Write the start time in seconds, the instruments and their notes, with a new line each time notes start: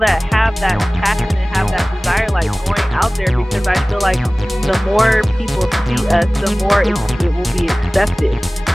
Already playing: string section F3 D#4 G#4
0.07 sub bass F1, acid bass F2, open hi-hat
0.20 closed hi-hat
0.32 acid bass A#2, kick, closed hi-hat
0.45 acid bass F2
0.56 sub bass D#1, open hi-hat
0.69 acid bass G#2, closed hi-hat
0.81 acid bass F2, kick, clap, closed hi-hat
0.94 acid bass F2
1.05 sub bass F1, open hi-hat
1.19 acid bass A#2, closed hi-hat
1.30 acid bass F2, kick, closed hi-hat
1.55 sub bass F1, acid bass G#2, open hi-hat
1.68 acid bass F2, closed hi-hat
1.79 acid bass F2, kick, clap, closed hi-hat
2.04 sub bass F1, acid bass A#2, open hi-hat
2.17 acid bass F2, closed hi-hat
2.28 kick, closed hi-hat
2.41 acid bass G#2, open hi-hat
2.53 sub bass D#1, acid bass F2, open hi-hat
2.66 acid bass F2, closed hi-hat
2.77 kick, clap, closed hi-hat
2.91 acid bass A#2
3.02 sub bass F1, acid bass F2, open hi-hat
3.15 closed hi-hat
3.27 acid bass B2, string section G#3 F#4 B4, kick, closed hi-hat
3.40 acid bass G#2
3.51 sub bass G#1, acid bass G#2, open hi-hat
3.64 closed hi-hat
3.76 acid bass C#3, kick, clap, closed hi-hat
3.89 acid bass G#2
4.00 sub bass G#1, open hi-hat
4.14 acid bass B2, closed hi-hat
4.25 acid bass G#2, kick, closed hi-hat
4.38 acid bass G#2
4.50 sub bass F#1, open hi-hat
4.63 acid bass C#3, closed hi-hat
4.74 acid bass G#2, kick, clap, closed hi-hat
4.99 sub bass G#1, acid bass B2, open hi-hat
5.12 acid bass G#2, closed hi-hat
5.23 acid bass G#2, string section G#4, kick, closed hi-hat
5.48 sub bass G#1, acid bass C#3, open hi-hat
5.61 acid bass G#2, closed hi-hat
5.73 kick, clap, closed hi-hat
5.86 acid bass B2
5.97 sub bass G#1, acid bass G#2, open hi-hat
6.10 acid bass G#2, closed hi-hat
6.22 kick, closed hi-hat
6.35 acid bass C#3, clap, open hi-hat
6.46 sub bass G#1, acid bass G#3, open hi-hat
6.60 closed hi-hat
6.71 acid bass G#2, kick, clap, closed hi-hat
6.84 acid bass G#3
6.95 sub bass G#1, acid bass G#2, open hi-hat
7.09 acid bass B2, closed hi-hat
7.20 acid bass F2, string section F3 D#4, kick, closed hi-hat
7.45 sub bass F1, acid bass A#2, open hi-hat
7.58 acid bass F2, closed hi-hat
7.69 kick, clap, closed hi-hat
7.82 acid bass F2
7.94 sub bass F1, acid bass F2, open hi-hat
8.07 acid bass F2, closed hi-hat
8.18 kick, closed hi-hat
8.32 acid bass A#2
8.43 sub bass D#1, acid bass F2, open hi-hat
8.56 closed hi-hat
8.68 acid bass F2, kick, clap, closed hi-hat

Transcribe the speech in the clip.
that have that passion and have that desire like going out there because I feel like the more people see us, the more it, it will be accepted